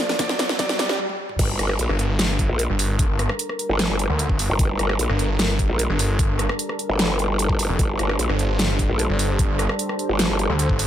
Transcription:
0.00 0.95 G2 medium
0.00 0.95 G3 medium
0.00 0.95 A#3 medium
0.00 0.18 D5 medium
0.00 0.95 A5 medium
0.00 riser medium
0.09 snare medium
0.09 closed hi-hat soft
0.19 0.58 D5 loud
0.19 kick loud
0.19 snare loud
0.19 closed hi-hat medium
0.29 snare medium
0.39 snare loud
0.39 closed hi-hat medium
0.49 snare medium
0.59 0.78 D5 loud
0.59 kick loud
0.59 snare loud
0.59 closed hi-hat medium
0.69 snare loud
0.69 closed hi-hat soft
0.79 0.98 D5 loud
0.79 snare loud
0.79 closed hi-hat medium
0.89 snare loud
0.99 high tom medium
1.09 high tom medium
1.29 mid tom medium
1.39 1.58 G1 loud
1.39 10.86 G3 medium
1.39 10.86 D4 medium
1.39 10.86 A4 medium
1.39 7.77 A#4 medium
1.39 kick loud
1.39 closed hi-hat medium
1.39 crash loud
1.59 1.78 G1 loud
1.59 cross-stick medium
1.59 closed hi-hat medium
1.69 cross-stick medium
1.79 1.88 A#1 loud
1.79 closed hi-hat medium
1.89 2.48 G1 loud
1.89 cross-stick medium
1.99 closed hi-hat medium
2.19 snare loud
2.19 closed hi-hat medium
2.39 kick medium
2.39 closed hi-hat medium
2.49 2.68 A#1 medium
2.59 closed hi-hat medium
2.69 3.28 G1 medium
2.79 open hi-hat loud
2.99 kick loud
2.99 closed hi-hat medium
3.19 cross-stick medium
3.19 closed hi-hat medium
3.29 cross-stick medium
3.39 closed hi-hat medium
3.49 cross-stick medium
3.59 closed hi-hat medium
3.69 3.88 G1 loud
3.79 snare loud
3.79 closed hi-hat medium
3.89 4.08 G1 loud
3.99 closed hi-hat medium
4.09 4.28 D2 loud
4.19 closed hi-hat medium
4.29 4.48 G1 loud
4.29 kick medium
4.39 open hi-hat medium
4.49 4.58 G1 medium
4.59 4.78 G1 loud
4.59 kick loud
4.59 closed hi-hat medium
4.79 4.98 G1 loud
4.79 cross-stick medium
4.79 closed hi-hat medium
4.89 cross-stick medium
4.99 5.08 A#1 loud
4.99 closed hi-hat medium
5.09 5.68 G1 loud
5.09 cross-stick soft
5.19 closed hi-hat medium
5.39 snare loud
5.39 closed hi-hat medium
5.59 kick medium
5.59 closed hi-hat medium
5.69 5.88 A#1 medium
5.79 closed hi-hat medium
5.89 6.48 G1 medium
5.99 open hi-hat medium
6.19 kick loud
6.19 closed hi-hat medium
6.39 cross-stick medium
6.39 closed hi-hat medium
6.49 cross-stick medium
6.59 closed hi-hat medium
6.69 cross-stick medium
6.79 closed hi-hat medium
6.89 7.68 G1 loud
6.99 snare loud
6.99 closed hi-hat medium
7.19 closed hi-hat medium
7.39 closed hi-hat medium
7.49 kick medium
7.59 open hi-hat medium
7.69 7.78 F1 loud
7.79 7.98 G1 loud
7.79 10.86 C5 medium
7.79 kick loud
7.79 closed hi-hat medium
7.99 8.18 G1 loud
7.99 cross-stick medium
7.99 closed hi-hat medium
8.09 cross-stick medium
8.19 8.28 A#1 loud
8.19 closed hi-hat medium
8.29 8.88 G1 loud
8.29 cross-stick medium
8.39 closed hi-hat soft
8.59 snare loud
8.59 closed hi-hat medium
8.79 kick medium
8.79 closed hi-hat soft
8.89 9.08 A#1 loud
8.99 closed hi-hat medium
9.09 9.68 G1 loud
9.19 open hi-hat medium
9.39 kick loud
9.39 closed hi-hat medium
9.59 cross-stick medium
9.59 closed hi-hat medium
9.69 cross-stick medium
9.79 closed hi-hat medium
9.89 cross-stick medium
9.99 closed hi-hat medium
10.09 10.28 G1 medium
10.19 snare loud
10.19 closed hi-hat medium
10.29 10.48 G1 medium
10.39 closed hi-hat soft
10.49 10.68 D2 loud
10.59 closed hi-hat medium
10.69 10.86 G1 loud
10.69 kick medium
10.79 open hi-hat loud

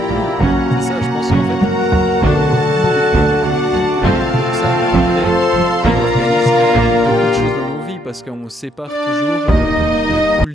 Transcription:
0.00 0.36 F3 medium
0.00 0.40 F3 medium
0.00 2.06 A#3 medium
0.00 2.22 A#3 medium
0.00 0.40 E4 medium
0.00 0.40 F4 medium
0.00 0.40 G4 loud
0.00 2.22 A#4 medium
0.00 0.36 D5 medium
0.00 0.40 D5 medium
0.00 0.40 G5 medium
0.00 2.17 A#5 medium
0.09 0.17 A#1 medium
0.09 0.18 A#2 medium
0.09 0.19 F3 medium
0.39 0.47 F#1 medium
0.39 0.48 F#2 medium
0.39 4.00 F#3 medium
0.39 1.44 C#4 medium
0.39 0.69 C#4 medium
0.39 4.03 F#4 medium
0.39 1.61 F#4 medium
0.39 4.05 F#4 medium
0.39 2.22 C#5 medium
0.39 4.03 F#5 medium
0.39 1.59 F#5 medium
0.39 taiko loud
0.71 taiko mid medium
1.01 taiko mid medium
1.30 1.38 F#1 medium
1.30 1.39 F#2 medium
1.30 1.59 C#4 medium
1.30 taiko mid medium
1.61 1.70 F#1 medium
1.61 1.69 F#2 medium
1.61 1.71 A#3 medium
1.61 2.20 F#4 medium
1.61 2.21 A#4 loud
1.61 2.22 A#5 medium
1.61 taiko high medium
1.92 2.00 F#1 medium
1.92 2.00 F#2 medium
1.92 2.02 F#3 medium
1.92 taiko low medium
2.22 2.30 D2 medium
2.22 2.31 D2 medium
2.22 3.09 D3 loud
2.22 5.82 A3 loud
2.22 4.04 D4 medium
2.22 2.51 D4 loud
2.22 3.40 F#4 loud
2.22 5.86 A4 medium
2.22 3.41 A4 loud
2.22 4.04 D5 medium
2.22 5.81 A5 medium
2.22 3.43 A5 loud
2.22 taiko loud
2.53 taiko mid medium
2.84 taiko mid medium
3.12 3.20 D2 loud
3.12 3.22 D2 loud
3.12 3.41 D4 medium
3.12 taiko medium
3.42 3.50 D2 medium
3.42 3.51 D2 medium
3.42 3.52 A3 medium
3.42 4.03 D4 medium
3.42 4.04 F#4 loud
3.42 4.04 F#5 loud
3.73 3.81 D2 medium
3.73 3.82 D2 medium
3.73 3.82 F#3 medium
4.03 4.11 F1 medium
4.03 4.13 F2 loud
4.03 5.82 F3 loud
4.03 5.85 C4 medium
4.03 5.22 C4 loud
4.03 4.32 C4 loud
4.03 5.25 F4 loud
4.03 7.67 F4 medium
4.03 5.82 A4 loud
4.03 5.81 F5 medium
4.03 5.85 F5 medium
4.03 5.22 F5 loud
4.03 taiko loud
4.34 taiko mid medium
4.64 taiko mid medium
4.93 5.01 F1 loud
4.93 5.02 F2 loud
4.93 5.23 C4 medium
4.93 taiko medium
5.24 5.32 F1 medium
5.24 5.33 F2 medium
5.24 5.33 A3 medium
5.24 5.85 A4 loud
5.24 5.68 C5 loud
5.24 5.84 C6 loud
5.54 5.62 F1 medium
5.54 5.64 F2 medium
5.54 5.64 F3 medium
5.84 5.92 A#1 loud
5.84 5.94 A#2 loud
5.84 7.62 D3 loud
5.84 7.62 A#3 loud
5.84 6.13 A#3 loud
5.84 7.67 A#3 loud
5.84 7.03 F4 loud
5.84 7.67 A#4 loud
5.84 7.67 A#4 medium
5.84 7.04 A#4 loud
5.84 7.67 D5 medium
5.84 7.66 F5 loud
5.84 7.06 A#5 loud
5.84 taiko loud
6.15 taiko mid medium
6.46 taiko mid medium
6.74 6.83 A#1 loud
6.74 6.84 A#2 loud
6.74 7.03 A#3 loud
6.74 taiko medium
7.05 7.14 A#1 medium
7.05 7.15 A#2 medium
7.05 7.14 F3 medium
7.05 7.65 F4 loud
7.05 7.66 G4 loud
7.05 7.66 G5 loud
7.35 7.44 A#1 medium
7.35 7.44 A#2 medium
7.35 7.43 D3 medium
8.87 9.45 D4 loud
8.87 9.45 D4 medium
8.87 9.44 D5 medium
8.87 9.45 D5 medium
9.47 9.56 D#2 medium
9.47 9.57 D#2 medium
9.47 10.44 G3 medium
9.47 10.44 A#3 medium
9.47 10.44 D#4 loud
9.47 10.44 G4 medium
9.47 10.44 A#4 medium
9.47 10.44 D#5 loud
9.47 10.44 D#5 medium
9.47 10.44 D#5 loud
9.47 taiko medium
9.47 impact medium
9.79 9.87 D#2 medium
10.09 10.17 D#2 medium
10.09 10.18 D#2 medium
10.39 10.44 D#2 loud
10.39 10.44 D#2 medium
10.39 taiko medium

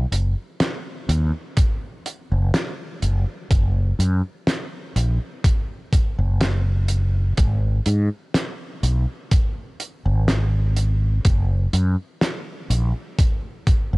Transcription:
0.12 0.34 F#1 medium
0.12 closed hi-hat medium
0.60 snare loud
0.60 closed hi-hat medium
1.09 1.30 D#2 medium
1.09 closed hi-hat medium
1.57 kick loud
1.57 closed hi-hat medium
2.06 closed hi-hat medium
2.32 2.50 F#1 medium
2.54 snare loud
2.54 closed hi-hat medium
3.02 3.24 F#1 medium
3.02 closed hi-hat medium
3.51 3.92 F#1 medium
3.51 kick loud
3.51 closed hi-hat medium
3.99 4.21 F#2 medium
3.99 closed hi-hat medium
4.47 snare loud
4.47 closed hi-hat medium
4.96 5.18 A#1 medium
4.96 closed hi-hat medium
5.44 kick loud
5.44 closed hi-hat medium
5.93 kick loud
5.93 closed hi-hat medium
6.19 7.32 F#1 medium
6.41 snare loud
6.41 closed hi-hat medium
6.88 closed hi-hat medium
7.37 7.79 G#1 medium
7.37 kick loud
7.37 closed hi-hat medium
7.86 8.08 G#2 medium
7.86 closed hi-hat medium
8.34 snare loud
8.34 closed hi-hat medium
8.83 9.05 B1 medium
8.83 closed hi-hat medium
9.31 kick loud
9.31 closed hi-hat medium
9.80 closed hi-hat medium
10.06 11.19 G#1 medium
10.28 snare loud
10.28 closed hi-hat medium
10.77 closed hi-hat medium
11.25 11.66 F#1 medium
11.25 kick loud
11.25 closed hi-hat medium
11.73 11.95 F#2 medium
11.73 closed hi-hat medium
12.21 snare loud
12.21 closed hi-hat medium
12.70 12.92 A#1 medium
12.70 closed hi-hat medium
13.19 kick loud
13.19 closed hi-hat medium
13.67 kick medium
13.67 closed hi-hat medium
13.93 13.98 F#1 loud

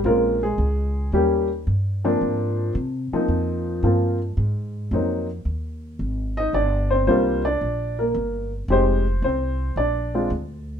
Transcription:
0.04 0.57 A#1 medium
0.04 0.38 G#3 medium
0.04 0.41 A#3 medium
0.04 0.38 C4 medium
0.04 0.38 C#4 medium
0.04 0.39 F4 medium
0.04 0.40 A#4 medium
0.43 1.10 G#3 medium
0.43 1.09 G#4 medium
0.58 1.11 C#2 medium
1.12 1.65 D#2 medium
1.12 1.47 G3 medium
1.12 1.47 A#3 medium
1.12 1.47 C#4 medium
1.12 1.47 G4 medium
1.67 2.19 G2 medium
2.05 2.72 F3 medium
2.05 2.72 A#3 medium
2.05 2.72 C4 medium
2.05 2.72 D4 medium
2.21 2.74 G#2 medium
2.75 3.10 C3 medium
3.12 3.81 F3 medium
3.12 3.80 A#3 medium
3.12 3.81 C4 medium
3.12 3.80 D#4 medium
3.12 muted upright bass stroke soft
3.28 3.81 F2 medium
3.83 4.36 G2 medium
3.83 4.17 F3 medium
3.83 4.17 A#3 medium
3.83 4.18 C4 medium
3.83 4.17 F4 medium
4.37 4.90 G#2 medium
4.91 5.44 F2 medium
4.91 5.26 F#3 medium
4.91 5.26 A#3 medium
4.91 5.26 C4 medium
4.91 5.26 D#4 medium
5.45 5.98 D#2 medium
5.99 6.52 G#1 medium
6.37 6.54 D#4 medium
6.37 6.53 D#5 loud
6.53 7.06 G1 medium
6.53 6.90 D4 medium
6.53 6.92 D5 medium
6.90 7.08 C4 medium
6.90 7.06 C5 medium
7.07 7.60 C2 medium
7.07 7.41 G3 medium
7.07 7.41 A#3 medium
7.07 7.43 C4 medium
7.07 7.41 D4 medium
7.07 7.41 F4 medium
7.07 7.46 C5 medium
7.45 7.96 D4 medium
7.45 8.00 D5 medium
7.61 8.14 A#1 medium
7.99 8.50 A#3 medium
7.99 8.49 A#4 medium
8.14 8.67 G1 medium
8.68 9.21 F1 medium
8.68 9.03 G#3 medium
8.68 9.03 C4 medium
8.68 9.03 D#4 medium
8.68 9.03 G4 medium
8.68 9.23 C5 medium
9.22 9.75 C2 medium
9.22 9.75 C4 medium
9.22 9.79 C5 medium
9.76 10.29 A#1 medium
9.76 10.14 D4 medium
9.76 10.27 D5 medium
10.14 10.29 G#3 medium
10.14 10.29 C4 medium
10.14 10.30 D4 medium
10.14 10.30 F4 medium
10.30 10.80 D2 medium

